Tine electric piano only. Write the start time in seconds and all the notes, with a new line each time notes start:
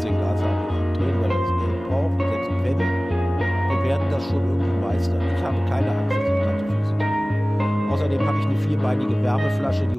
0.09 F#2
0.70 F2
1.00 F#2
1.47 F2
1.89 F#2
2.50 F#2
3.10 F2
3.40 F#2
4.30 F#2
4.90 F2
5.50 F#2
5.79 G#2
6.27 F#2
6.70 G#2
7.30 G#2
7.89 F#2
8.19 G#2
9.08 G#2
9.68 F#2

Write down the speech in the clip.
den Gashahn nicht abdrehen, weil er das Geld braucht. Und selbst wenn, wir werden das schon irgendwie meistern. Ich habe keine Angst, dass ich kalte Füße kriege. Außerdem habe ich eine vierbeinige Wärmeflasche, die